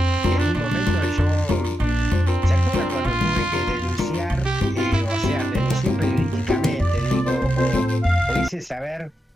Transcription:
Already playing: upright bass F2, trumpet C4
0.23 upright bass F2, upright piano D4 F4 A#4, high conga, high timbale, short guiro
0.38 trumpet D4, high timbale, short guiro
0.55 upright bass A#1, trumpet D4, high timbale, long guiro
0.71 high conga
0.86 upright bass F2, upright piano D4 F4 A#4, high conga, high timbale, short guiro
1.02 upright piano D4 F4 A#4, high timbale, short guiro
1.17 upright bass F2, high timbale, long guiro
1.49 upright bass F2, upright piano D4 F4 A#4, high conga, high timbale, low timbale, short guiro
1.65 high timbale, short guiro
1.80 upright bass A#1, trumpet D4, high timbale, long guiro
2.11 upright bass F2, upright piano D4 F4 C5, high conga, high timbale, short guiro
2.27 trumpet C4, upright piano D4 F4 A#4, high timbale, short guiro
2.42 upright bass F2, high timbale, long guiro
2.73 upright bass F2, upright piano D4 F4 A#4, high conga, high timbale, short guiro
2.89 trumpet C4, high timbale, short guiro
3.05 upright bass A#1, trumpet F4, high timbale, long guiro
3.21 high conga
3.36 upright bass F2, upright piano D4 F4 A#4, high conga, high timbale, short guiro
3.52 upright piano D4 F4 A#4, high timbale, short guiro
3.67 upright bass F2, high timbale, long guiro
3.98 upright bass F2, upright piano D4 F4 A#4, high conga, high timbale, short guiro
4.14 high timbale, short guiro
4.30 upright bass C2, high timbale, long guiro
4.45 trumpet G4
4.60 upright bass G2, upright piano C4 E4 G4, trumpet G4, high conga, high timbale, short guiro
4.76 upright piano C4 E4 G4, trumpet F4, high timbale, short guiro
4.91 upright bass G2, trumpet E4, high timbale, long guiro
5.09 trumpet E4
5.23 upright bass G2, upright piano C4 E4 G4, high conga, high timbale, low timbale, short guiro
5.39 trumpet D4, high timbale, short guiro
5.54 upright bass C2, trumpet C4, high conga, high timbale, long guiro
5.70 trumpet C4, high conga
5.86 upright bass G2, trumpet A#3, upright piano C4 E4 G4, high conga, high timbale, short guiro
6.02 upright piano C4 E4 G4, high conga, high timbale, short guiro
6.17 upright bass G2, low conga, long guiro
6.33 low timbale
6.48 upright bass G2, upright piano C4 E4 G4, low timbale, short guiro
6.64 low conga, low timbale, short guiro
6.79 upright bass F2, accordion D5, long guiro
6.95 upright bass C2
7.10 upright piano C4 F4 A4, high conga, short guiro
7.26 upright piano C4 F4 A4, accordion C5, short guiro
7.41 upright bass C2, long guiro
7.56 upright piano C4 F4 A4, accordion C5
7.73 upright bass A2, upright piano C4 F4 A4, high conga, short guiro
7.87 accordion C5, short guiro
8.03 upright bass F2, accordion F5, long guiro
8.20 upright bass C2
8.35 upright piano C4 F4 A4, high conga, short guiro

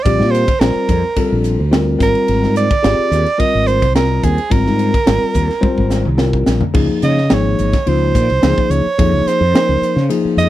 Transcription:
0.03 fretless electric bass A#1, tine electric piano G3 C4 F4 G4, soprano saxophone D5, kick, ride
0.19 fretless electric bass A#2, snare
0.31 soprano saxophone C5, hi-hat pedal, ride
0.48 kick, ride
0.59 fretless electric bass A#1, tine electric piano G3 C4 F4 C5, soprano saxophone A#4, snare, ride
0.75 muted fretless electric bass stroke
0.89 fretless electric bass F2, kick, hi-hat pedal, ride
1.16 tine electric piano G3 C4 F4 A4, muted fretless electric bass stroke, kick, ride
1.32 fretless electric bass A#1
1.44 hi-hat pedal, ride
1.59 fretless electric bass D2
1.71 tine electric piano G3 C4 F4 A#4, snare, ride
1.99 fretless electric bass G#1, tine electric piano G3 C4 F4 A#4, kick, snare, hi-hat pedal, ride
2.03 soprano saxophone A#4
2.15 ride
2.28 fretless electric bass G#1, ride
2.43 fretless electric bass G#2, snare
2.56 soprano saxophone D5, hi-hat pedal, ride
2.70 kick, ride
2.83 fretless electric bass G#1, tine electric piano C4 F4 G4 G#4, snare, ride
3.11 fretless electric bass D#2, snare, hi-hat pedal, ride
3.26 ride
3.38 tine electric piano G3 C4 F4 A#4, soprano saxophone D#5, muted fretless electric bass stroke, kick, ride
3.55 fretless electric bass G#1
3.67 soprano saxophone C5, hi-hat pedal, ride
3.82 fretless electric bass C2, kick, ride
3.95 tine electric piano G3 C4 F4 A#4, soprano saxophone A#4, snare, ride
4.23 fretless electric bass D#2, soprano saxophone G#4, kick, hi-hat pedal, ride
4.38 ride
4.50 fretless electric bass G#1, tine electric piano G3 C4 F4 A#4, soprano saxophone A#4, kick, ride
4.66 fretless electric bass G#2, snare
4.79 hi-hat pedal, ride
4.94 kick, ride
5.06 fretless electric bass G#1, tine electric piano G3 C4 F4 A#4, snare, ride
5.21 muted fretless electric bass stroke, snare
5.34 fretless electric bass D#2, kick, hi-hat pedal, ride
5.50 snare
5.61 tine electric piano G3 C4 F4 C5, muted fretless electric bass stroke, kick, high tom
5.78 fretless electric bass G#1, kick
5.90 snare, hi-hat pedal
6.05 fretless electric bass C2, mid tom
6.17 tine electric piano G3 C4 F4 A#4, snare
6.33 kick
6.46 fretless electric bass A#1, snare, hi-hat pedal
6.61 floor tom
6.74 fretless electric bass C#2, tine electric piano F3 A#3 D#4 G#4, kick, crash
7.02 fretless electric bass C#3, soprano saxophone D#5, snare, hi-hat pedal, ride
7.17 snare
7.30 fretless electric bass G#1, tine electric piano F3 A#3 D#4 G#4, soprano saxophone C#5, snare, ride
7.59 fretless electric bass G#1, hi-hat pedal, ride
7.73 kick, snare, ride
7.86 fretless electric bass C#2, tine electric piano F3 A#3 D#4 F4, soprano saxophone C5, ride
8.15 fretless electric bass A#2, kick, hi-hat pedal, ride
8.30 fretless electric bass C2, ride
8.42 fretless electric bass C#2, tine electric piano F3 A#3 D#4 G#4, snare, ride
8.58 kick
8.70 fretless electric bass C#2, soprano saxophone C#5, hi-hat pedal, ride
8.86 muted fretless electric bass stroke
8.98 fretless electric bass F2, tine electric piano F3 A#3 D#4 G#4, kick, ride
9.12 fretless electric bass C#2
9.28 soprano saxophone C5, snare, hi-hat pedal, ride
9.41 fretless electric bass F2
9.54 tine electric piano F3 A#3 D#4 A#4, snare, ride
9.69 fretless electric bass C#2
9.83 hi-hat pedal, ride
9.96 fretless electric bass C#3, snare
10.10 tine electric piano F3 A#3 D#4 G#4, ride
10.25 muted fretless electric bass stroke
10.37 fretless electric bass F2, soprano saxophone D#5, hi-hat pedal, ride

